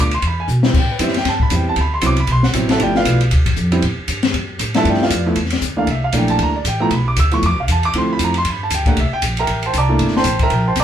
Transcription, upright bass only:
0, 0, Header, 1, 3, 480
1, 0, Start_track
1, 0, Tempo, 256739
1, 1391, Time_signature, 4, 2, 24, 8
1, 20263, End_track
2, 0, Start_track
2, 0, Title_t, "Upright bass"
2, 0, Program_c, 0, 32
2, 0, Note_on_c, 0, 38, 88
2, 402, Note_off_c, 0, 38, 0
2, 413, Note_on_c, 0, 40, 84
2, 881, Note_off_c, 0, 40, 0
2, 893, Note_on_c, 0, 47, 95
2, 1367, Note_off_c, 0, 47, 0
2, 1382, Note_on_c, 0, 45, 78
2, 1848, Note_off_c, 0, 45, 0
2, 1859, Note_on_c, 0, 42, 92
2, 2325, Note_off_c, 0, 42, 0
2, 2336, Note_on_c, 0, 43, 86
2, 2798, Note_off_c, 0, 43, 0
2, 2809, Note_on_c, 0, 40, 92
2, 3282, Note_off_c, 0, 40, 0
2, 3293, Note_on_c, 0, 38, 82
2, 3760, Note_off_c, 0, 38, 0
2, 3771, Note_on_c, 0, 36, 94
2, 4247, Note_off_c, 0, 36, 0
2, 4254, Note_on_c, 0, 35, 96
2, 4728, Note_off_c, 0, 35, 0
2, 4739, Note_on_c, 0, 33, 92
2, 5210, Note_off_c, 0, 33, 0
2, 5225, Note_on_c, 0, 31, 86
2, 5694, Note_off_c, 0, 31, 0
2, 5702, Note_on_c, 0, 35, 98
2, 6172, Note_off_c, 0, 35, 0
2, 6191, Note_on_c, 0, 38, 93
2, 6657, Note_off_c, 0, 38, 0
2, 6665, Note_on_c, 0, 41, 102
2, 7133, Note_off_c, 0, 41, 0
2, 7147, Note_on_c, 0, 45, 90
2, 7409, Note_off_c, 0, 45, 0
2, 7627, Note_on_c, 0, 43, 93
2, 8095, Note_off_c, 0, 43, 0
2, 8104, Note_on_c, 0, 42, 96
2, 8565, Note_off_c, 0, 42, 0
2, 8576, Note_on_c, 0, 45, 94
2, 9050, Note_off_c, 0, 45, 0
2, 9061, Note_on_c, 0, 43, 80
2, 9528, Note_off_c, 0, 43, 0
2, 9539, Note_on_c, 0, 41, 92
2, 9999, Note_off_c, 0, 41, 0
2, 10010, Note_on_c, 0, 40, 88
2, 10488, Note_off_c, 0, 40, 0
2, 10496, Note_on_c, 0, 38, 83
2, 10957, Note_off_c, 0, 38, 0
2, 10968, Note_on_c, 0, 36, 77
2, 11448, Note_off_c, 0, 36, 0
2, 11460, Note_on_c, 0, 34, 84
2, 11934, Note_off_c, 0, 34, 0
2, 11944, Note_on_c, 0, 38, 92
2, 12411, Note_off_c, 0, 38, 0
2, 12422, Note_on_c, 0, 33, 95
2, 12897, Note_off_c, 0, 33, 0
2, 12908, Note_on_c, 0, 35, 83
2, 13380, Note_off_c, 0, 35, 0
2, 13393, Note_on_c, 0, 38, 93
2, 13863, Note_off_c, 0, 38, 0
2, 13880, Note_on_c, 0, 41, 91
2, 14041, Note_off_c, 0, 41, 0
2, 14041, Note_on_c, 0, 38, 60
2, 14165, Note_off_c, 0, 38, 0
2, 14176, Note_on_c, 0, 35, 67
2, 14337, Note_off_c, 0, 35, 0
2, 14349, Note_on_c, 0, 40, 91
2, 14821, Note_off_c, 0, 40, 0
2, 14841, Note_on_c, 0, 38, 84
2, 15307, Note_off_c, 0, 38, 0
2, 15322, Note_on_c, 0, 41, 88
2, 15782, Note_off_c, 0, 41, 0
2, 15793, Note_on_c, 0, 43, 91
2, 16263, Note_off_c, 0, 43, 0
2, 16282, Note_on_c, 0, 38, 90
2, 16748, Note_off_c, 0, 38, 0
2, 16755, Note_on_c, 0, 36, 81
2, 17007, Note_off_c, 0, 36, 0
2, 17237, Note_on_c, 0, 34, 90
2, 17704, Note_off_c, 0, 34, 0
2, 17713, Note_on_c, 0, 33, 87
2, 18181, Note_off_c, 0, 33, 0
2, 18199, Note_on_c, 0, 36, 96
2, 18663, Note_off_c, 0, 36, 0
2, 18679, Note_on_c, 0, 31, 85
2, 19138, Note_off_c, 0, 31, 0
2, 19149, Note_on_c, 0, 33, 92
2, 19616, Note_off_c, 0, 33, 0
2, 19635, Note_on_c, 0, 34, 97
2, 20098, Note_off_c, 0, 34, 0
2, 20108, Note_on_c, 0, 36, 92
2, 20263, Note_off_c, 0, 36, 0
2, 20263, End_track
3, 0, Start_track
3, 0, Title_t, "Muted upright bass strokes"
3, 7436, Note_on_c, 9, 29, 42
3, 7623, Note_off_c, 9, 29, 0
3, 20263, End_track
0, 0, End_of_file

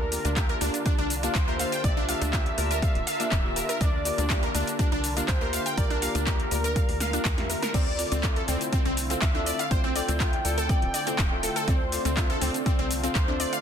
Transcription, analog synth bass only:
0, 0, Header, 1, 2, 480
1, 0, Start_track
1, 0, Tempo, 491803
1, 1797, Time_signature, 4, 2, 24, 8
1, 13287, End_track
2, 0, Start_track
2, 0, Title_t, "Analog synth bass"
2, 0, Program_c, 0, 38
2, 0, Note_on_c, 0, 38, 100
2, 176, Note_off_c, 0, 38, 0
2, 242, Note_on_c, 0, 38, 98
2, 537, Note_off_c, 0, 38, 0
2, 597, Note_on_c, 0, 38, 91
2, 681, Note_off_c, 0, 38, 0
2, 963, Note_on_c, 0, 36, 86
2, 1257, Note_off_c, 0, 36, 0
2, 1317, Note_on_c, 0, 38, 99
2, 1616, Note_off_c, 0, 38, 0
2, 1797, Note_on_c, 0, 36, 101
2, 2097, Note_off_c, 0, 36, 0
2, 2162, Note_on_c, 0, 38, 88
2, 2457, Note_off_c, 0, 38, 0
2, 2517, Note_on_c, 0, 38, 86
2, 2817, Note_off_c, 0, 38, 0
2, 2882, Note_on_c, 0, 26, 100
2, 2959, Note_off_c, 0, 26, 0
2, 3236, Note_on_c, 0, 26, 94
2, 3536, Note_off_c, 0, 26, 0
2, 3717, Note_on_c, 0, 38, 100
2, 4017, Note_off_c, 0, 38, 0
2, 4082, Note_on_c, 0, 38, 99
2, 4377, Note_off_c, 0, 38, 0
2, 4437, Note_on_c, 0, 38, 94
2, 4521, Note_off_c, 0, 38, 0
2, 4802, Note_on_c, 0, 36, 88
2, 5097, Note_off_c, 0, 36, 0
2, 5157, Note_on_c, 0, 38, 102
2, 5457, Note_off_c, 0, 38, 0
2, 5637, Note_on_c, 0, 36, 101
2, 5937, Note_off_c, 0, 36, 0
2, 6002, Note_on_c, 0, 38, 93
2, 6297, Note_off_c, 0, 38, 0
2, 6357, Note_on_c, 0, 38, 83
2, 6657, Note_off_c, 0, 38, 0
2, 6722, Note_on_c, 0, 38, 91
2, 7017, Note_off_c, 0, 38, 0
2, 7076, Note_on_c, 0, 40, 99
2, 7376, Note_off_c, 0, 40, 0
2, 7557, Note_on_c, 0, 38, 98
2, 7857, Note_off_c, 0, 38, 0
2, 7922, Note_on_c, 0, 38, 98
2, 8217, Note_off_c, 0, 38, 0
2, 8276, Note_on_c, 0, 38, 93
2, 8361, Note_off_c, 0, 38, 0
2, 8642, Note_on_c, 0, 36, 93
2, 8937, Note_off_c, 0, 36, 0
2, 8997, Note_on_c, 0, 38, 96
2, 9297, Note_off_c, 0, 38, 0
2, 9477, Note_on_c, 0, 36, 100
2, 9777, Note_off_c, 0, 36, 0
2, 9843, Note_on_c, 0, 38, 91
2, 10137, Note_off_c, 0, 38, 0
2, 10197, Note_on_c, 0, 38, 90
2, 10497, Note_off_c, 0, 38, 0
2, 10563, Note_on_c, 0, 26, 105
2, 10639, Note_off_c, 0, 26, 0
2, 10917, Note_on_c, 0, 26, 92
2, 11217, Note_off_c, 0, 26, 0
2, 11397, Note_on_c, 0, 38, 101
2, 11697, Note_off_c, 0, 38, 0
2, 11762, Note_on_c, 0, 38, 94
2, 12057, Note_off_c, 0, 38, 0
2, 12116, Note_on_c, 0, 38, 94
2, 12201, Note_off_c, 0, 38, 0
2, 12482, Note_on_c, 0, 36, 90
2, 12777, Note_off_c, 0, 36, 0
2, 12836, Note_on_c, 0, 38, 100
2, 13136, Note_off_c, 0, 38, 0
2, 13287, End_track
0, 0, End_of_file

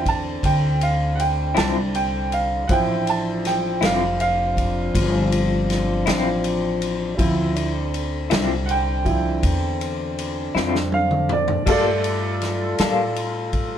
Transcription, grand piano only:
0, 0, Header, 1, 2, 480
1, 0, Start_track
1, 0, Key_signature, -1, "minor"
1, 0, Tempo, 749064
1, 1723, Time_signature, 12, 3, 24, 8
1, 8829, End_track
2, 0, Start_track
2, 0, Title_t, "Grand piano"
2, 0, Program_c, 0, 0
2, 54, Note_on_c, 0, 81, 64
2, 280, Note_off_c, 0, 81, 0
2, 291, Note_on_c, 0, 79, 68
2, 519, Note_off_c, 0, 79, 0
2, 532, Note_on_c, 0, 77, 59
2, 740, Note_on_c, 0, 78, 51
2, 760, Note_off_c, 0, 77, 0
2, 768, Note_off_c, 0, 78, 0
2, 770, Note_on_c, 0, 79, 66
2, 999, Note_off_c, 0, 79, 0
2, 1009, Note_on_c, 0, 81, 65
2, 1239, Note_off_c, 0, 81, 0
2, 1252, Note_on_c, 0, 79, 73
2, 1481, Note_off_c, 0, 79, 0
2, 1497, Note_on_c, 0, 77, 59
2, 1714, Note_on_c, 0, 78, 55
2, 1723, Note_off_c, 0, 77, 0
2, 1729, Note_on_c, 0, 53, 43
2, 1732, Note_on_c, 0, 60, 40
2, 1736, Note_on_c, 0, 64, 49
2, 1739, Note_off_c, 0, 78, 0
2, 1745, Note_on_c, 0, 79, 77
2, 1967, Note_off_c, 0, 79, 0
2, 1983, Note_on_c, 0, 81, 63
2, 2207, Note_off_c, 0, 81, 0
2, 2223, Note_on_c, 0, 79, 70
2, 2421, Note_off_c, 0, 53, 0
2, 2422, Note_off_c, 0, 60, 0
2, 2425, Note_off_c, 0, 64, 0
2, 2446, Note_off_c, 0, 79, 0
2, 2463, Note_on_c, 0, 77, 66
2, 2686, Note_off_c, 0, 77, 0
2, 2697, Note_on_c, 0, 77, 75
2, 4105, Note_off_c, 0, 77, 0
2, 4600, Note_on_c, 0, 53, 41
2, 4602, Note_on_c, 0, 60, 40
2, 4606, Note_on_c, 0, 64, 49
2, 4920, Note_off_c, 0, 53, 0
2, 4922, Note_off_c, 0, 60, 0
2, 4923, Note_off_c, 0, 64, 0
2, 5548, Note_on_c, 0, 78, 53
2, 5574, Note_off_c, 0, 78, 0
2, 5580, Note_on_c, 0, 79, 75
2, 5797, Note_on_c, 0, 53, 36
2, 5802, Note_on_c, 0, 60, 34
2, 5804, Note_on_c, 0, 64, 39
2, 6015, Note_off_c, 0, 53, 0
2, 6018, Note_off_c, 0, 60, 0
2, 6018, Note_off_c, 0, 64, 0
2, 6983, Note_off_c, 0, 79, 0
2, 7010, Note_on_c, 0, 77, 71
2, 7237, Note_off_c, 0, 77, 0
2, 7256, Note_on_c, 0, 74, 66
2, 7480, Note_off_c, 0, 74, 0
2, 7484, Note_on_c, 0, 57, 40
2, 7489, Note_on_c, 0, 55, 38
2, 7493, Note_on_c, 0, 65, 48
2, 7495, Note_on_c, 0, 69, 68
2, 7500, Note_on_c, 0, 74, 80
2, 8418, Note_off_c, 0, 69, 0
2, 8421, Note_off_c, 0, 74, 0
2, 8829, Note_off_c, 0, 55, 0
2, 8829, Note_off_c, 0, 57, 0
2, 8829, Note_off_c, 0, 65, 0
2, 8829, End_track
0, 0, End_of_file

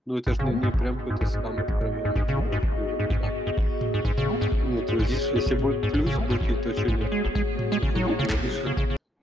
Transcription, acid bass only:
0, 0, Header, 1, 2, 480
1, 0, Start_track
1, 0, Key_signature, 5, "minor"
1, 0, Tempo, 472441
1, 272, Time_signature, 4, 2, 24, 8
1, 9110, End_track
2, 0, Start_track
2, 0, Title_t, "Acid bass"
2, 0, Program_c, 0, 38
2, 271, Note_on_c, 0, 44, 100
2, 343, Note_off_c, 0, 44, 0
2, 402, Note_on_c, 0, 49, 98
2, 511, Note_on_c, 0, 59, 97
2, 526, Note_off_c, 0, 49, 0
2, 583, Note_off_c, 0, 59, 0
2, 641, Note_on_c, 0, 44, 101
2, 702, Note_off_c, 0, 44, 0
2, 751, Note_on_c, 0, 32, 81
2, 859, Note_off_c, 0, 32, 0
2, 1120, Note_on_c, 0, 44, 71
2, 1182, Note_off_c, 0, 44, 0
2, 1230, Note_on_c, 0, 44, 96
2, 1302, Note_off_c, 0, 44, 0
2, 1360, Note_on_c, 0, 44, 67
2, 1422, Note_off_c, 0, 44, 0
2, 1601, Note_on_c, 0, 44, 72
2, 1638, Note_off_c, 0, 44, 0
2, 1710, Note_on_c, 0, 32, 80
2, 1819, Note_off_c, 0, 32, 0
2, 2081, Note_on_c, 0, 44, 76
2, 2142, Note_off_c, 0, 44, 0
2, 2193, Note_on_c, 0, 44, 105
2, 2264, Note_off_c, 0, 44, 0
2, 2322, Note_on_c, 0, 49, 103
2, 2433, Note_on_c, 0, 59, 104
2, 2448, Note_off_c, 0, 49, 0
2, 2504, Note_off_c, 0, 59, 0
2, 2563, Note_on_c, 0, 44, 102
2, 2623, Note_off_c, 0, 44, 0
2, 2672, Note_on_c, 0, 32, 82
2, 2779, Note_off_c, 0, 32, 0
2, 3041, Note_on_c, 0, 44, 75
2, 3102, Note_off_c, 0, 44, 0
2, 3152, Note_on_c, 0, 44, 95
2, 3224, Note_off_c, 0, 44, 0
2, 3281, Note_on_c, 0, 44, 73
2, 3342, Note_off_c, 0, 44, 0
2, 3522, Note_on_c, 0, 44, 73
2, 3558, Note_off_c, 0, 44, 0
2, 3632, Note_on_c, 0, 32, 86
2, 3739, Note_off_c, 0, 32, 0
2, 4003, Note_on_c, 0, 44, 80
2, 4063, Note_off_c, 0, 44, 0
2, 4112, Note_on_c, 0, 44, 99
2, 4184, Note_off_c, 0, 44, 0
2, 4243, Note_on_c, 0, 49, 103
2, 4353, Note_on_c, 0, 59, 103
2, 4368, Note_off_c, 0, 49, 0
2, 4424, Note_off_c, 0, 59, 0
2, 4483, Note_on_c, 0, 44, 98
2, 4543, Note_off_c, 0, 44, 0
2, 4593, Note_on_c, 0, 32, 79
2, 4700, Note_off_c, 0, 32, 0
2, 4963, Note_on_c, 0, 44, 75
2, 5023, Note_off_c, 0, 44, 0
2, 5073, Note_on_c, 0, 44, 99
2, 5144, Note_off_c, 0, 44, 0
2, 5204, Note_on_c, 0, 44, 69
2, 5263, Note_off_c, 0, 44, 0
2, 5443, Note_on_c, 0, 44, 74
2, 5479, Note_off_c, 0, 44, 0
2, 5554, Note_on_c, 0, 32, 86
2, 5660, Note_off_c, 0, 32, 0
2, 5922, Note_on_c, 0, 44, 78
2, 5983, Note_off_c, 0, 44, 0
2, 6032, Note_on_c, 0, 44, 98
2, 6104, Note_off_c, 0, 44, 0
2, 6161, Note_on_c, 0, 49, 103
2, 6272, Note_on_c, 0, 59, 106
2, 6287, Note_off_c, 0, 49, 0
2, 6344, Note_off_c, 0, 59, 0
2, 6403, Note_on_c, 0, 44, 103
2, 6463, Note_off_c, 0, 44, 0
2, 6512, Note_on_c, 0, 32, 85
2, 6620, Note_off_c, 0, 32, 0
2, 6881, Note_on_c, 0, 44, 72
2, 6942, Note_off_c, 0, 44, 0
2, 6992, Note_on_c, 0, 44, 97
2, 7063, Note_off_c, 0, 44, 0
2, 7120, Note_on_c, 0, 44, 72
2, 7182, Note_off_c, 0, 44, 0
2, 7231, Note_on_c, 0, 56, 76
2, 7339, Note_off_c, 0, 56, 0
2, 7362, Note_on_c, 0, 32, 73
2, 7399, Note_off_c, 0, 32, 0
2, 7471, Note_on_c, 0, 56, 103
2, 7543, Note_off_c, 0, 56, 0
2, 7842, Note_on_c, 0, 56, 103
2, 7903, Note_off_c, 0, 56, 0
2, 7951, Note_on_c, 0, 49, 102
2, 8023, Note_off_c, 0, 49, 0
2, 8081, Note_on_c, 0, 54, 102
2, 8191, Note_on_c, 0, 64, 104
2, 8206, Note_off_c, 0, 54, 0
2, 8263, Note_off_c, 0, 64, 0
2, 8322, Note_on_c, 0, 49, 99
2, 8383, Note_off_c, 0, 49, 0
2, 8432, Note_on_c, 0, 37, 81
2, 8539, Note_off_c, 0, 37, 0
2, 8802, Note_on_c, 0, 49, 74
2, 8863, Note_off_c, 0, 49, 0
2, 8914, Note_on_c, 0, 49, 94
2, 8984, Note_off_c, 0, 49, 0
2, 9043, Note_on_c, 0, 49, 70
2, 9103, Note_off_c, 0, 49, 0
2, 9110, End_track
0, 0, End_of_file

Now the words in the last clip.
Ну, это же не, не прям какой-то скам откровенный, типа, ну, вроде как. Ну, то есть, Пишут... если будет плюс крутить, то что нет? Покрутить можно. Пишут,